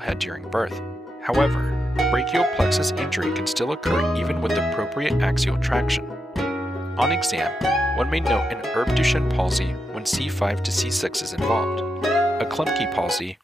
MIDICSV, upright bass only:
0, 0, Header, 1, 2, 480
1, 0, Start_track
1, 0, Key_signature, 5, "major"
1, 0, Tempo, 628272
1, 1020, Time_signature, 4, 2, 24, 8
1, 10084, End_track
2, 0, Start_track
2, 0, Title_t, "Upright bass"
2, 0, Program_c, 0, 32
2, 64, Note_on_c, 0, 42, 87
2, 686, Note_off_c, 0, 42, 0
2, 1019, Note_on_c, 0, 35, 90
2, 1643, Note_off_c, 0, 35, 0
2, 1983, Note_on_c, 0, 42, 97
2, 2605, Note_off_c, 0, 42, 0
2, 2944, Note_on_c, 0, 40, 99
2, 3566, Note_off_c, 0, 40, 0
2, 3897, Note_on_c, 0, 35, 97
2, 4521, Note_off_c, 0, 35, 0
2, 4857, Note_on_c, 0, 42, 100
2, 5481, Note_off_c, 0, 42, 0
2, 5814, Note_on_c, 0, 37, 98
2, 6439, Note_off_c, 0, 37, 0
2, 6778, Note_on_c, 0, 35, 93
2, 7402, Note_off_c, 0, 35, 0
2, 7739, Note_on_c, 0, 42, 95
2, 8363, Note_off_c, 0, 42, 0
2, 8695, Note_on_c, 0, 42, 93
2, 9660, Note_off_c, 0, 42, 0
2, 9660, Note_on_c, 0, 37, 98
2, 9972, Note_off_c, 0, 37, 0
2, 10084, End_track
0, 0, End_of_file